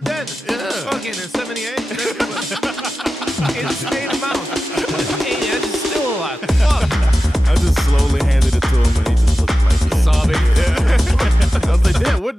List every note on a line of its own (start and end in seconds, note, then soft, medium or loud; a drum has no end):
0.06 kick loud
0.06 snare soft
0.06 closed hi-hat medium
0.17 closed hi-hat medium
0.27 open hi-hat loud
0.38 closed hi-hat medium
0.49 kick loud
0.49 snare soft
0.49 closed hi-hat medium
0.60 closed hi-hat soft
0.70 kick medium
0.70 open hi-hat loud
0.81 closed hi-hat medium
0.92 kick loud
0.92 snare medium
0.92 closed hi-hat medium
1.03 closed hi-hat medium
1.13 open hi-hat loud
1.24 closed hi-hat medium
1.34 kick loud
1.34 snare medium
1.34 closed hi-hat medium
1.45 closed hi-hat medium
1.56 open hi-hat loud
1.67 closed hi-hat soft
1.77 kick loud
1.77 snare medium
1.77 closed hi-hat medium
1.88 closed hi-hat medium
1.99 open hi-hat loud
2.10 closed hi-hat medium
2.20 kick loud
2.20 snare medium
2.20 closed hi-hat medium
2.31 open hi-hat medium
2.42 open hi-hat loud
2.52 closed hi-hat medium
2.63 kick loud
2.63 snare medium
2.63 closed hi-hat medium
2.74 closed hi-hat medium
2.85 open hi-hat loud
2.95 closed hi-hat soft
3.06 kick loud
3.06 snare medium
3.06 closed hi-hat medium
3.17 closed hi-hat soft
3.27 snare medium
3.27 open hi-hat loud
3.38 closed hi-hat soft
3.38 mid tom medium
3.49 kick loud
3.49 snare medium
3.49 closed hi-hat medium
3.60 closed hi-hat medium
3.70 snare medium
3.70 open hi-hat loud
3.81 closed hi-hat soft
3.92 kick loud
3.92 snare medium
3.92 closed hi-hat medium
4.02 closed hi-hat soft
4.13 kick medium
4.13 snare medium
4.13 open hi-hat loud
4.24 closed hi-hat medium
4.35 kick loud
4.35 snare medium
4.35 closed hi-hat medium
4.45 closed hi-hat soft
4.56 snare medium
4.56 open hi-hat loud
4.67 closed hi-hat medium
4.77 kick loud
4.77 snare loud
4.77 closed hi-hat medium
4.88 snare medium
4.88 closed hi-hat soft
4.99 snare medium
4.99 open hi-hat loud
5.10 snare medium
5.20 kick loud
5.20 snare medium
5.20 closed hi-hat medium
5.31 snare medium
5.31 closed hi-hat medium
5.42 snare loud
5.42 open hi-hat loud
5.52 snare medium
5.52 closed hi-hat medium
5.63 kick loud
5.63 snare medium
5.63 closed hi-hat medium
5.74 snare medium
5.74 open hi-hat medium
5.85 kick medium
5.85 snare loud
5.85 open hi-hat loud
5.95 snare loud
5.95 closed hi-hat medium
6.49 kick loud
6.49 closed hi-hat loud
6.49 crash loud
6.49 shaker soft
6.60 closed hi-hat medium
6.60 shaker soft
6.70 6.77 D#2 loud
6.70 open hi-hat loud
6.70 shaker medium
6.81 6.88 D#2 medium
6.81 closed hi-hat medium
6.81 mid tom medium
6.81 shaker soft
6.92 kick loud
6.92 clap loud
6.92 closed hi-hat loud
6.92 shaker soft
7.03 closed hi-hat medium
7.03 shaker soft
7.13 7.20 D#2 medium
7.13 open hi-hat loud
7.13 shaker medium
7.24 7.31 D#2 medium
7.24 closed hi-hat medium
7.24 shaker soft
7.35 kick loud
7.35 closed hi-hat loud
7.35 shaker soft
7.45 clap soft
7.45 closed hi-hat medium
7.45 shaker soft
7.56 7.63 D#2 medium
7.56 kick medium
7.56 open hi-hat loud
7.56 shaker medium
7.67 7.73 D#2 medium
7.67 closed hi-hat medium
7.67 shaker soft
7.78 kick loud
7.78 clap loud
7.78 closed hi-hat medium
7.78 shaker soft
7.88 closed hi-hat medium
7.88 shaker soft
7.99 8.06 D#2 loud
7.99 open hi-hat loud
7.99 shaker medium
8.09 8.16 D#2 medium
8.09 closed hi-hat medium
8.09 shaker soft
8.20 kick loud
8.20 closed hi-hat loud
8.20 shaker soft
8.31 closed hi-hat medium
8.31 shaker soft
8.42 8.48 D#2 medium
8.42 open hi-hat loud
8.42 shaker medium
8.52 8.59 D#2 medium
8.52 closed hi-hat medium
8.52 shaker soft
8.63 kick loud
8.63 clap loud
8.63 closed hi-hat medium
8.63 shaker soft
8.74 closed hi-hat medium
8.74 shaker soft
8.85 8.91 D#2 medium
8.85 open hi-hat loud
8.85 shaker medium
8.95 9.02 D#2 medium
8.95 closed hi-hat medium
8.95 shaker soft
9.06 kick loud
9.06 closed hi-hat medium
9.06 shaker soft
9.17 open hi-hat medium
9.17 shaker soft
9.27 9.34 D#2 loud
9.27 open hi-hat loud
9.27 shaker medium
9.38 9.45 D#2 medium
9.38 closed hi-hat medium
9.38 shaker soft
9.49 kick loud
9.49 clap loud
9.49 closed hi-hat medium
9.49 shaker soft
9.60 closed hi-hat medium
9.60 shaker soft
9.70 9.77 D#2 loud
9.70 open hi-hat loud
9.70 shaker medium
9.81 9.88 D#2 medium
9.81 closed hi-hat medium
9.81 shaker soft
9.92 kick loud
9.92 closed hi-hat medium
9.92 shaker soft
10.03 closed hi-hat soft
10.03 shaker soft
10.13 10.20 D#2 loud
10.13 open hi-hat loud
10.13 shaker medium
10.24 10.30 D#2 medium
10.24 closed hi-hat soft
10.24 mid tom medium
10.24 shaker soft
10.35 kick loud
10.35 clap loud
10.35 closed hi-hat medium
10.35 shaker soft
10.45 closed hi-hat medium
10.45 shaker soft
10.56 10.63 D#2 medium
10.56 open hi-hat loud
10.56 shaker medium
10.67 10.73 D#2 medium
10.67 closed hi-hat medium
10.67 shaker soft
10.77 kick loud
10.77 closed hi-hat medium
10.77 shaker soft
10.88 clap soft
10.88 closed hi-hat medium
10.88 shaker soft
10.99 11.06 D#2 loud
10.99 kick medium
10.99 open hi-hat loud
10.99 shaker medium
11.09 11.16 D#2 medium
11.09 closed hi-hat medium
11.09 shaker soft
11.20 kick loud
11.20 clap loud
11.20 closed hi-hat medium
11.20 shaker soft
11.31 closed hi-hat medium
11.31 shaker soft
11.42 11.48 D#2 medium
11.42 open hi-hat loud
11.42 shaker medium
11.52 11.59 D#2 medium
11.52 closed hi-hat soft
11.52 shaker soft
11.63 kick loud
11.63 closed hi-hat medium
11.63 shaker soft
11.74 closed hi-hat medium
11.74 shaker soft
11.84 11.91 D#2 medium
11.84 open hi-hat loud
11.84 mid tom medium
11.84 shaker medium
11.95 12.02 D#2 medium
11.95 closed hi-hat soft
11.95 shaker soft
12.06 kick loud
12.06 clap loud
12.06 closed hi-hat medium
12.06 shaker soft
12.17 closed hi-hat medium
12.17 shaker soft